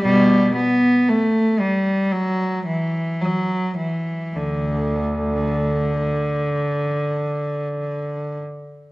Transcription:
\new Staff \with { instrumentName = "Cello" } { \clef bass \time 4/4 \key d \major \tempo 4 = 53 << { g8 b8 a8 g8 fis8 e8 fis8 e8 | d2.~ d8 r8 | } \\ { b,8 r2. r8 | d,4. r2 r8 | } >> }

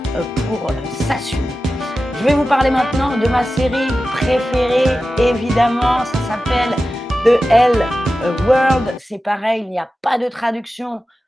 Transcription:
<<
  \new Staff \with { instrumentName = "Steel-string acoustic guitar" } { \time 4/4 \key c \mixolydian \tempo 4 = 187 <c g bes e' g'>8 <bes e' g'>8 <c g bes e' g'>8 <bes e' g'>8 <g bes e' g'>8 <bes e' g'>8 <c g bes e' g'>8 <bes e' g'>8 | <c g bes e' g'>8 <bes e' g'>8 <c g bes e' g'>8 <bes e' g'>8 <g bes e' g'>8 <bes e' g'>8 <c g bes e' g'>8 <bes e' g'>8 | <f c' ees' a'>8 <c' ees' a'>8 <f c' ees' a'>8 <c' ees' a'>8 <f c' ees' a'>8 <c' ees' a'>8 <f c' ees' a'>8 <c' ees' a'>8 | <c g bes e' g'>8 <bes e' g'>8 <c g bes e' g'>8 <bes e' g'>8 <g bes e' g'>8 <bes e' g'>8 <c g bes e' g'>8 <bes e' g'>8 |
<c g bes e' g'>8 <bes e' g'>8 <c g bes e' g'>8 <e' g'>8 <g bes e' g'>8 <bes e' g'>8 <c g bes e' g'>8 <bes e' g'>8 | <c g bes e' g'>8 <bes e' g'>8 <c g bes e' g'>8 <bes e' g'>8 <g bes e' g'>8 <bes e' g'>8 <c g bes e' g'>8 <bes e' g'>8 | <g, d f b d' g'>8 <f b d' g'>8 <g, d f b d' g'>8 <f b d' g'>8 <f b d' g'>8 <f b d' g'>8 <g, d f b d' g'>8 <f b d' g'>8 | }
  \new Staff \with { instrumentName = "Tenor saxophone" } { \time 4/4 \key c \mixolydian r1 | r4. d'8 c'8 a8 d'8 c'8 | a8 d'8 c'8 a8 a4 r8 c''8 | bes'8 g'8 ees'8 c'8 bes8 g8 ees8 e8~ |
e8 r8 g'4 e'8 d'8 e'8 d'8 | e'4 r4 d''4 c''8 g'8 | e'8 g'8 e'8 d'2 r8 | }
  \new Staff \with { instrumentName = "Upright bass" } { \clef bass \time 4/4 \key c \mixolydian c,8 f,8 a,8 r8 c8 r8 a,8 r8 | c,8 r8 e,8 r8 f,8 c,8 e,8 r8 | f,,8 bes,,8 d,8 r8 f,8 r8 d,8 r8 | c,8 r8 e,8 r8 f,8 c,8 e,8 r8 |
c,8 f,8 a,8 r8 c8 r8 a,8 r8 | c,8 r8 e,8 r8 f,8 c,8 a,,8 r8 | g,,8 c,8 e,8 r8 g,8 r8 e,8 r8 | }
  \new DrumStaff \with { instrumentName = "Drums" } \drummode { \time 4/4 <bd sn>8 sn8 <hhp bd sn>8 sn8 <bd sn>8 sn16 sn16 <hhp bd sn>8 sn8 | <bd sn>8 sn8 <hhp bd sn>8 sn8 <bd sn>8 sn16 sn16 <hhp bd sn>8 sn8 | <bd sn>8 sn8 <hhp bd sn>8 sn8 <bd sn>8 sn8 <hhp bd sn>8 sn8 | <bd sn>8 sn16 sn16 <hhp bd sn>8 sn8 <bd sn>8 sn16 sn16 <hhp bd sn>8 sn8 |
<bd sn>8 sn8 <hhp bd sn>8 sn8 <bd sn>8 sn8 <hhp bd sn>8 sn8 | <bd sn>8 sn16 sn16 <hhp bd sn>8 sn8 <bd sn>8 sn8 <hhp bd sn>8 sn8 | <bd sn>8 sn8 <hhp bd sn>8 sn8 <bd sn>8 sn8 <hhp bd sn>8 sn8 | }
>>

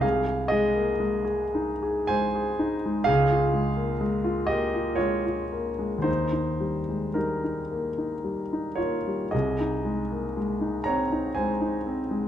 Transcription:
<<
  \new Staff \with { instrumentName = "Grand piano" } { \time 3/4 \key aes \major \tempo 4 = 59 <aes' f''>8 <aes' ees''>4. <c'' aes''>4 | <aes' f''>4. <g' ees''>8 <f' des''>4 | <ees' c''>4 <ees' bes'>4. <f' des''>8 | <aes' ees''>4. <des'' bes''>8 <c'' aes''>4 | }
  \new Staff \with { instrumentName = "Grand piano" } { \time 3/4 \key aes \major c,16 aes'16 aes16 bes16 aes16 aes'16 ees'16 aes'16 aes16 aes'16 ees'16 aes16 | des,16 f'16 aes16 bes16 aes16 f'16 bes16 f'16 aes16 f'16 bes16 aes16 | ees,16 ees'16 g16 aes16 g16 ees'16 bes16 ees'16 g16 ees'16 bes16 g16 | c,16 ees'16 aes16 bes16 aes16 ees'16 c'16 ees'16 aes16 ees'16 c'16 aes16 | }
>>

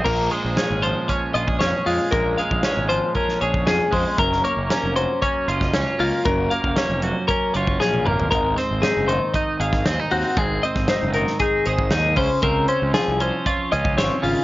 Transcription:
<<
  \new Staff \with { instrumentName = "Clean electric guitar" } { \time 4/4 \key bes \minor \tempo 4 = 116 bes'8 c''8 aes'8 c''8 des''8 ees''8 des''8 f'8 | bes'8 f''8 des''8 c''8 bes'8 des''8 aes'8 c''8 | bes'8 des''8 bes'8 c''8 des''8 ees''8 des''8 f'8 | bes'8 f''8 des''8 c''8 bes'8 des''8 aes'8 bes'8 |
bes'8 c''8 aes'8 c''8 ees''8 f''8 ees''8 ges'8 | aes'8 ees''8 c''8 bes'8 aes'8 c''8 aes'8 c''8 | bes'8 c''8 aes'8 c''8 des''8 ees''8 des''8 f'8 | }
  \new Staff \with { instrumentName = "Clean electric guitar" } { \time 4/4 \key bes \minor << { aes8 aes8 des'4 des'8 f'16 aes'16 des'8 aes8~ | aes8 aes8 des'4 des'8 aes'8 des'8 aes8 | r8 bes8 des'4 des'8 f'8 des'8 bes8 | r8 bes8 des'4 des'8 f'8 des'8 bes8 |
r8 c'8 ees'4 ees'8 aes'8 c'16 ees'16 c'8 | r8 c'8 ees'4 ees'8 aes'8 ees'8 r8 | c'8 des'4 des'8 f'8 des'8 c'8 r8 | } \\ { bes,4. f2~ f8 | bes,4. f2~ f8 | ges,4. ges2~ ges8 | ges,4. ges2~ ges8 |
aes,4. ees2~ ees8 | aes,4. ees2 des8~ | des4 f2~ f8 des8 | } >> }
  \new Staff \with { instrumentName = "Fingered electric bass" } { \clef bass \time 4/4 \key bes \minor bes,,8 r16 bes,,16 r16 aes,,8 r8. bes,,8 f,16 r16 f,16 r16 | bes,,8 r16 bes,,16 r16 aes,,8 r8. bes,,8 f,16 r16 f,16 r16 | ges,,8 r16 ges,,16 r16 f,,8 r8. ges,,8 des,16 r16 des,16 r16 | ges,,8 r16 ges,,16 r16 f,,8 r8. ges,,8 bes,,8 aes,,8 |
aes,,8 r16 aes,,16 r16 ges,,8 r8. aes,,8 ees,16 r16 ees,16 r16 | aes,,8 r16 aes,,16 r16 ges,,8 r8. aes,,8 ees,8 des,16 r16 | des,8 r16 des,16 r16 c,8 r8. des,8 aes,,16 r16 aes,,16 r16 | }
  \new DrumStaff \with { instrumentName = "Drums" } \drummode { \time 4/4 <cymc bd>8 hh8 <hh sn>8 hh8 <hh bd>8 hh16 bd16 <hh sn>8 hho8 | <hh bd>8 hh16 bd16 <hh sn>8 hh8 <hh bd>16 sn16 hh16 bd16 <hh sn>8 <hho bd>8 | <hh bd>16 sn16 hh8 <hh sn>8 hh8 <hh bd>8 hh16 <bd sn>16 <hh sn>8 hho8 | <hh bd>8 hh16 bd16 <hh sn>8 hh8 <hh bd>8 hh16 bd16 sn16 tommh16 toml16 tomfh16 |
<hh bd>8 <hh sn>8 <hh sn>8 hh8 <hh bd>8 hh16 <bd sn>16 <hh sn>8 hho8 | <hh bd>8 hh16 <bd sn>16 <hh sn>8 hh16 sn16 <hh bd>8 hh16 bd16 <hh sn>8 <hho bd>8 | <hh bd>8 hh8 <hh sn>8 hh8 <hh bd>8 hh16 bd16 <hh sn>8 hho8 | }
>>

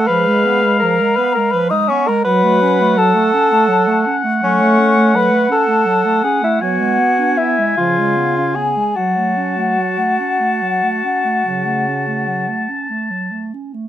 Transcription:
<<
  \new Staff \with { instrumentName = "Flute" } { \time 12/8 \key fis \minor \tempo 4. = 53 ces'''4 ais''8 ces'''16 ais''16 ces'''16 dis'''16 cis'''16 ais''16 b''4 a''4.~ a''16 r16 | cis'''4 b''8 a''4 gis''16 e''16 fis''4 e''8 eis''4 gis''8 | fis''1~ fis''8 r4. | }
  \new Staff \with { instrumentName = "Oboe" } { \time 12/8 \key fis \minor f''2~ f''8 r8 fis''2.~ | fis''2. gis''2~ gis''8 r8 | a''1~ a''4. r8 | }
  \new Staff \with { instrumentName = "Bassoon" } { \time 12/8 \key fis \minor ces''4 ais'8 ces''16 ais'16 ces''16 dis'16 cis'16 ais'16 b'4 a'4.~ a'16 r16 | cis'4 b'8 a'4 gis'16 e'16 fis'4 e'8 eis'4 gis'8 | fis'1~ fis'8 r4. | }
  \new Staff \with { instrumentName = "Clarinet" } { \time 12/8 \key fis \minor f16 aes16 ces'16 aes16 f16 aes16 ces'16 aes16 f16 aes16 ces'16 aes16 fis16 a16 cis'16 a16 fis16 a16 cis'16 a16 fis16 a16 cis'16 a16 | fis16 a16 cis'16 a16 fis16 a16 cis'16 a16 fis16 a16 cis'16 a16 fis16 gis16 b16 d'16 b16 gis16 eis16 gis16 b16 cis'16 b16 gis16 | fis16 a16 cis'16 a16 fis16 a16 cis'16 a16 fis16 a16 cis'16 a16 fis16 a16 cis'16 a16 fis16 a16 cis'16 a16 fis16 a16 cis'16 a16 | }
  \new Staff \with { instrumentName = "French horn" } { \clef bass \time 12/8 \key fis \minor aes4. r4. fis4. r4. | a4. r4. b4. cis4. | fis4. r4. cis4. r4. | }
>>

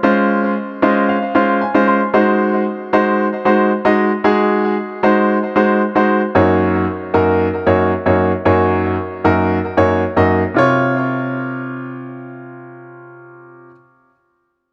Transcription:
\new Staff \with { instrumentName = "Grand piano" } { \time 4/4 \key des \major \tempo 4 = 114 << { r4. ees''8 f''8 f''8 aes''8 c'''8 | r1 | r1 | r1 |
r1 | r1 | r1 | } \\ { <aes des' f' c''>4 r8 <aes des' f' c''>8 r8 <aes des' f' c''>8 r16 <aes des' f' c''>8 r16 | <aes ees' ges' c''>4 r8 <aes ees' ges' c''>8 r8 <aes ees' ges' c''>8 r16 <aes ees' ges' ees''>8 r16 | <aes ees' ges' aes'>4 r8 <aes ees' ges' c''>8 r8 <aes ees' ges' c''>8 r16 <aes ees' ges' c''>8 r16 | <ges, bes ees' ges' des''>4 r8 <ges, bes ees' ges' bes'>8 r8 <ges, bes ees' ges' des''>8 r16 <ges, bes ees' ges' des''>8 r16 |
<ges, bes ees' ges' des''>4 r8 <ges, bes ees' ges' bes'>8 r8 <ges, bes ees' ges' des''>8 r16 <ges, bes ees' ges' ees''>8 r16 | <c f' des''>1~ | <c f' des''>1 | } >> }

